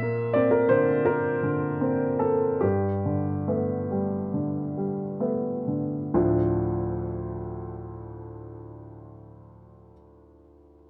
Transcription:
Already playing: A#2 E5
0.03 A#3
0.33 A#3 C4 D5
0.51 A#4
0.69 D3 C5
1.05 A#3 A#4
1.43 D3
1.81 A#3 C4
2.19 A#3 A4
2.61 G2 G4
3.06 D3
3.48 A3 B3
3.91 G3
4.34 D3
4.77 G3
5.20 A3 B3
5.68 D3
6.14 D2 A2 F3 A3 D4 F4

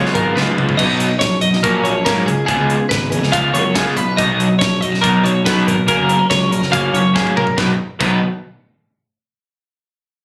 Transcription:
Already playing: C#3 F#3 G#3 B3 D#4 F4 G#4 C#5
0.06 snare
0.14 G#1 G#3 B3 D#4 F4 A#4, kick, closed hi-hat
0.35 C#2 C#3 G#3 B3 F4 B4, snare
0.47 high tom
0.56 C#2 C#3 G#3 B3 F4, mid tom
0.69 floor tom
0.77 B1 B2 F#3 B3 D#4 D#5, kick, crash
0.89 B1
1.00 D#4, closed hi-hat
1.19 A#1 F#3 C#5, kick, snare, closed hi-hat
1.41 F#2 D#4 D#5, closed hi-hat
1.53 B1, snare
1.63 A#1 A#2 F#3 A#3 C#4 A#4, kick, closed hi-hat
1.84 A#1 C#4 C#5, closed hi-hat
2.05 G#2 A#2 F#3 A#3 C#4 A#4, kick, snare, closed hi-hat
2.26 C#2 C#3 G#4, closed hi-hat
2.46 C#2 C#3 G#3 B3 F4 G#4, kick, closed hi-hat
2.59 C#2
2.70 G#3, closed hi-hat
2.89 G#1 B3 B4, kick, snare, closed hi-hat
3.10 F2 D#4 G#4, closed hi-hat
3.22 C#2 F4, snare
3.32 C#3 G#3 B3 F4 F5, kick, closed hi-hat
3.53 F#2 B3 C#5, closed hi-hat
3.75 C#3 G#3 B3 F4 G#4, kick, snare, closed hi-hat
3.96 B1 B2 B4, closed hi-hat
4.17 B2 F#3 B3 D#4 D#5, kick, closed hi-hat
4.29 B1
4.39 F#3, closed hi-hat
4.59 A#1 D#4 C#5, kick, snare, closed hi-hat
4.81 F#2 D#4 D#5, closed hi-hat
4.92 B1 F#4, snare
5.01 B2 F#3 B3 D#4 A#4, kick, closed hi-hat
5.24 B1 D#4 C#5, closed hi-hat
5.45 B1 B2 F#3 B3 D#4 B4, kick, snare, closed hi-hat
5.67 G#1 B2 A#4, closed hi-hat
5.87 F#1 F#2 C#3 F#3 A#3 C#4 A#4, kick, closed hi-hat
5.99 F#1
6.09 B3, closed hi-hat
6.19 C#4
6.29 C#2 F#3 C#5, kick, snare, closed hi-hat
6.51 A#1 C#4 A#4, closed hi-hat
6.62 F#1, snare
6.71 C#3 F#3 A#3 C#4 F4 F5, kick, closed hi-hat
6.94 F#1 F#3 C#5, closed hi-hat
7.14 G#2 C#3 F#3 A#3 C#4 G#4, kick, snare
7.27 high tom
7.37 A#2 A#4, mid tom
7.47 floor tom
7.57 B1 B2 D#3 F#3 B3 D#4 F#4 A#4 B4, kick, snare
7.99 B1 B2 D#3 F#3 B3 D#4 F#4 A#4 B4, kick, crash

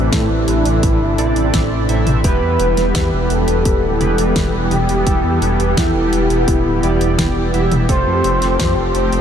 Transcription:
Already playing: A1 C3 E3 A3 C4 D4 E4 A4 B4
0.12 A2 E4, kick, snare, closed hi-hat
0.30 A1
0.48 A1, closed hi-hat
0.66 A1, closed hi-hat
0.83 A1, kick, closed hi-hat
1.01 G1
1.18 A1 C4 E4 A4 D5, closed hi-hat
1.36 A1, closed hi-hat
1.54 A1, kick, snare, closed hi-hat
1.71 A1
1.89 A1 C4 E4 A4 E5, closed hi-hat
2.07 A1, closed hi-hat, mid tom
2.24 E1 E3 G3 B3 E4 G4 B4, kick, closed hi-hat
2.42 E2
2.60 E1, closed hi-hat
2.77 E1, snare, closed hi-hat
2.95 E2, kick, snare, closed hi-hat
3.13 E1
3.30 E1 A4, closed hi-hat
3.48 E1, closed hi-hat
3.65 E1, kick, closed hi-hat
3.83 D1
4.01 E1 B3 E4 G4 B4, closed hi-hat, mid tom
4.18 E1, closed hi-hat
4.36 E1, kick, snare, closed hi-hat
4.54 E1
4.71 E1 G4, closed hi-hat, mid tom
4.89 E1, closed hi-hat
5.07 E1 B3 E4 G4 A4, kick, closed hi-hat
5.24 E2
5.42 E1, closed hi-hat
5.60 E1, closed hi-hat
5.77 E2 E4, kick, snare, closed hi-hat
5.95 E1
6.13 E1, closed hi-hat
6.30 E1, closed hi-hat
6.48 E1, kick, closed hi-hat
6.65 D1
6.83 E1 B3 E4 G4 D5, closed hi-hat
7.01 E1, closed hi-hat
7.19 E1, kick, snare, closed hi-hat
7.36 E1
7.54 E1 B3 E4 G4 E5, closed hi-hat
7.72 E1, closed hi-hat, mid tom
7.89 F1 F3 A3 C4 F4 G4 A4 C5, kick, closed hi-hat
8.07 F2
8.24 F1, closed hi-hat
8.42 F1, snare, closed hi-hat
8.60 F2, kick, snare, closed hi-hat
8.77 F1
8.95 F1 C5, closed hi-hat
9.12 F1, closed hi-hat

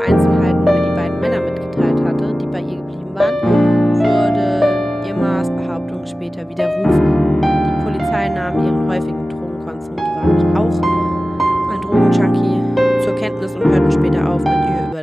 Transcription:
Already playing: A#4
0.07 F2 C3 G#3 A#3
0.11 D#3 G4
0.67 D5
1.22 C5
1.77 D3 A#3 C4 F4 G#4
3.20 D5
3.43 A#2 F3
3.50 G#3
3.54 D4
4.00 E5
4.04 F5
4.62 D5
5.16 F3 C4
6.59 D#5
6.84 D#2 D3 G3
6.89 F4
7.43 G5
8.00 F5
8.54 D#3 A#3 G4
9.98 G#5
10.22 F2 D#3 G#3
10.27 F4
10.83 C6
11.40 C6
11.92 A#2 F3 G#3 C4
11.96 D4 G4
12.77 C5
13.61 D#2 D3 G3 A#4
13.65 F4
14.46 G5

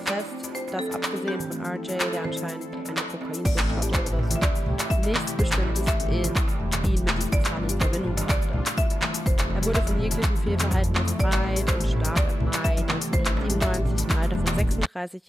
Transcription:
Already playing: F3 C4 D4 G4
0.07 D5, clap, shaker
0.19 E4, darbuka tek, shaker
0.31 C4
0.44 darbuka tek, shaker
0.55 E4 C5, shaker
0.68 darbuka tek, shaker
0.79 C4 A4
0.91 darbuka ka, shaker
1.03 A4, clap, darbuka tek, shaker
1.16 shaker
1.27 C4 G4, darbuka ka, darbuka tek
1.40 D4, darbuka dum, shaker
1.51 A3 E4 A4, darbuka tek, shaker
1.65 shaker
1.76 E4
1.88 darbuka ka, darbuka tek, shaker
2.00 A4, clap, shaker
2.12 E4, darbuka tek, shaker
2.24 C4 C5, darbuka dum
2.37 darbuka tek, shaker
2.48 E4, shaker
2.61 shaker
2.72 C4, darbuka ka, darbuka tek
2.85 darbuka ka, shaker
2.96 A4, clap, darbuka tek, shaker
3.10 shaker
3.21 C4, darbuka ka, darbuka tek
3.33 D4, shaker
3.45 A1 C3 A3 E4 G4 D5, kick, crash, shaker
3.58 clap, closed hi-hat, shaker
3.69 A3, darbuka ka, darbuka tek
3.82 G4, closed hi-hat, shaker
3.93 C5, kick, clap, darbuka tek, shaker
4.06 A3, closed hi-hat, shaker
4.18 mid tom, darbuka tek
4.30 closed hi-hat, darbuka ka, darbuka dum, shaker
4.36 E5
4.42 D2 D5, kick, clap, shaker
4.55 darbuka tek, shaker
4.66 C2 A3, mid tom
4.79 clap, closed hi-hat, darbuka tek, shaker
4.90 E4 E5, kick, shaker
5.03 closed hi-hat, darbuka ka, darbuka tek, shaker
5.15 A3, clap, darbuka dum
5.27 E3, closed hi-hat, shaker
5.39 A1 A3 C5, kick, darbuka tek, shaker
5.52 clap, closed hi-hat, shaker
5.63 A3, darbuka ka, darbuka tek
5.75 G4, closed hi-hat, shaker
5.87 E5, kick, clap, darbuka tek, shaker
6.00 A3, closed hi-hat, shaker
6.11 mid tom
6.24 closed hi-hat, darbuka ka, darbuka tek, darbuka dum, shaker
6.36 kick, clap, shaker
6.48 darbuka tek, shaker
6.60 E1 A3
6.72 clap, closed hi-hat, darbuka tek, darbuka dum, shaker
6.84 E4, kick, mid tom, shaker
6.97 closed hi-hat, shaker
7.08 A3, clap, darbuka tek
7.21 E3, closed hi-hat, shaker
7.32 G1 C3 G3 A3 D4 F4 D5, kick, darbuka tek, shaker
7.45 clap, closed hi-hat, shaker
7.56 A3, darbuka ka, darbuka tek
7.69 G4, closed hi-hat, shaker
7.81 C5, kick, clap, shaker
7.93 A3, closed hi-hat, darbuka tek, shaker
8.05 mid tom
8.17 closed hi-hat, darbuka ka, darbuka tek, darbuka dum, shaker
8.29 C2 D5, kick, clap, shaker
8.42 darbuka tek, shaker
8.53 C2 A3, mid tom
8.66 clap, closed hi-hat, shaker
8.78 E4 E5, kick, darbuka tek, shaker
8.90 closed hi-hat, darbuka ka, shaker
9.02 A3, clap, darbuka tek, darbuka dum
9.14 E3, closed hi-hat, shaker
9.26 F1 F3 A3 E4 C5, kick, darbuka tek, shaker
9.39 clap, closed hi-hat, shaker
9.50 A3, darbuka ka
9.63 G4, closed hi-hat, darbuka tek, shaker
9.74 E5, kick, clap, shaker
9.87 A3, closed hi-hat, darbuka tek, shaker
9.98 mid tom
10.11 closed hi-hat, darbuka ka, darbuka tek, darbuka dum, shaker
10.23 kick, clap, shaker
10.36 shaker
10.46 F2 A3, darbuka tek
10.59 clap, closed hi-hat, darbuka dum, shaker
10.71 E4, kick, mid tom, darbuka tek, shaker
10.84 closed hi-hat, shaker
10.95 A3, clap, darbuka tek
11.08 E3, closed hi-hat, shaker
11.19 A1 G3 A3 E4 D5, kick, shaker
11.32 clap, closed hi-hat, shaker
11.44 A3, darbuka ka, darbuka tek
11.56 G4, closed hi-hat, shaker
11.68 C5, kick, clap, darbuka tek, shaker
11.80 A3, closed hi-hat, high conga, shaker
11.92 mid tom, darbuka tek
12.05 closed hi-hat, darbuka ka, darbuka dum, shaker
12.16 D2 D5, kick, clap, high conga, shaker
12.29 darbuka tek, shaker
12.40 C2 A3, mid tom
12.53 clap, closed hi-hat, darbuka tek, shaker
12.64 E4 E5, kick, shaker
12.77 closed hi-hat, darbuka ka, darbuka tek, low conga, shaker
12.89 A3, clap, high conga, darbuka dum
13.01 E3, closed hi-hat, shaker
13.13 A1 A3 D4 C5, kick, darbuka tek, shaker
13.25 clap, closed hi-hat, shaker
13.37 A3, darbuka ka, darbuka tek
13.50 G4, closed hi-hat, low conga, shaker
13.61 E5, kick, clap, darbuka tek, shaker
13.73 A3, closed hi-hat, high conga, shaker
13.86 mid tom
13.98 closed hi-hat, darbuka ka, darbuka tek, darbuka dum, shaker
14.10 kick, clap, shaker
14.22 darbuka tek, high conga, shaker
14.34 E1 A3, high conga, low conga
14.47 clap, closed hi-hat, darbuka tek, high conga, darbuka dum, shaker
14.58 E4, kick, mid tom, shaker
14.71 closed hi-hat, high conga, shaker
14.82 A3, clap, darbuka tek

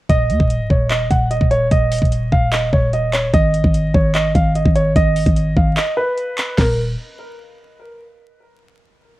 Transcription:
0.09 D#1 D#5, kick, closed hi-hat
0.30 D#2, closed hi-hat
0.40 D#1, kick
0.50 closed hi-hat
0.60 C#1
0.70 D#1 C#5, kick
0.90 D#5, clap, closed hi-hat
1.11 D#1 F#5, kick, closed hi-hat
1.31 D#5, closed hi-hat
1.41 D#1, kick
1.51 C#5, closed hi-hat
1.71 D#1 D#5, kick, closed hi-hat
1.92 closed hi-hat, open hi-hat
1.99 D#1, kick, closed hi-hat
2.05 closed hi-hat
2.12 closed hi-hat
2.32 D#1 F5, kick
2.52 D#5, clap, closed hi-hat
2.73 D#1 C#5, kick
2.93 D#5, closed hi-hat
3.13 C#5, clap, closed hi-hat
3.34 G#1 D#5, kick, closed hi-hat
3.54 closed hi-hat
3.64 G#1, kick
3.74 closed hi-hat
3.94 G#1 C#5, kick
4.15 D#5, clap, closed hi-hat
4.35 G#1 F5, kick, closed hi-hat
4.55 D#5, closed hi-hat
4.65 G#1, kick
4.75 C#5, closed hi-hat
4.96 G#1 D#5, kick, closed hi-hat
5.16 closed hi-hat, open hi-hat
5.26 G#1, kick, closed hi-hat
5.36 closed hi-hat
5.57 G#1 F5, kick
5.77 D#5, clap, closed hi-hat
5.97 B4
6.17 closed hi-hat
6.38 clap, closed hi-hat
6.58 D#1 A#4, kick, snare, crash

